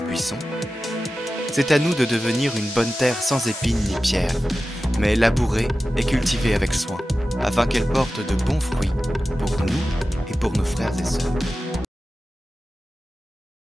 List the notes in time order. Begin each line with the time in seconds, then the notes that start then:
Already playing: E2 E3 B3, riser
0.09 E3
0.19 A3 B4, kick, closed hi-hat
0.30 E4
0.41 E4, closed hi-hat
0.52 B4
0.62 E4, kick, closed hi-hat
0.73 E4
0.84 B4, open hi-hat
0.95 E4
1.05 E4, kick, closed hi-hat
1.17 B4
1.27 E4, closed hi-hat
1.38 B4
1.49 E4, kick, closed hi-hat
1.60 B4
1.70 E4, closed hi-hat
1.81 E4
1.92 B4, kick, closed hi-hat
2.03 E4
2.13 E4, kick, closed hi-hat
2.24 B4
2.35 E4, kick, closed hi-hat
2.46 E4
2.56 E4, kick, open hi-hat
2.78 E4, swell
2.89 E4
3.00 E4
3.11 F#4
3.21 E4
3.32 E4, high tom
3.43 E4, mid tom
3.54 E4, mid tom
3.64 E1 E3 B3 B4, kick, closed hi-hat, crash, sub drop
3.86 B1, closed hi-hat
3.97 cross-stick
4.08 closed hi-hat
4.19 E1
4.29 open hi-hat
4.51 snare, closed hi-hat
4.83 B1, closed hi-hat
4.94 closed hi-hat
5.05 kick
5.15 closed hi-hat
5.27 E1, cross-stick
5.37 kick, closed hi-hat
5.48 E1
5.59 closed hi-hat
5.70 kick, cross-stick
5.80 closed hi-hat
6.02 open hi-hat
6.13 E1
6.23 snare, closed hi-hat
6.34 E1
6.56 kick, cross-stick, closed hi-hat
6.67 closed hi-hat
6.88 closed hi-hat
6.99 cross-stick
7.10 E1, kick, closed hi-hat
7.31 B1, closed hi-hat
7.42 cross-stick
7.53 closed hi-hat
7.64 E1
7.74 open hi-hat
7.96 snare, closed hi-hat
8.29 B1, closed hi-hat
8.39 closed hi-hat
8.50 kick
8.61 closed hi-hat
8.72 E1, cross-stick
8.82 kick, closed hi-hat
8.93 E1
9.04 closed hi-hat
9.15 kick, cross-stick
9.26 closed hi-hat
9.47 open hi-hat
9.58 D2
9.69 snare, closed hi-hat
9.90 E1
10.01 kick, cross-stick, closed hi-hat
10.12 closed hi-hat
10.33 kick, closed hi-hat
10.45 cross-stick
10.55 E1 F#4, kick, closed hi-hat
10.77 B1, closed hi-hat
10.88 cross-stick
10.98 closed hi-hat
11.09 E1
11.20 open hi-hat
11.41 snare, closed hi-hat
11.74 B1, closed hi-hat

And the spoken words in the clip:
buisson? C'est à nous de devenir une bonne terre sans épines ni pierres, mais labourée et cultivée avec soin, afin qu'elle porte de bons fruits pour nous et pour nos frères et sœurs.